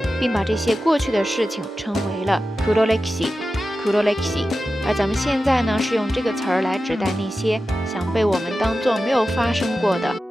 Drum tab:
RD |xxxxxxxx|xxxxxxxx|xxxxxxxx|xxxxxxxx|
SD |--o---o-|--o---o-|--o---o-|--o---o-|
BD |o--o----|o--o----|o--o----|o--o----|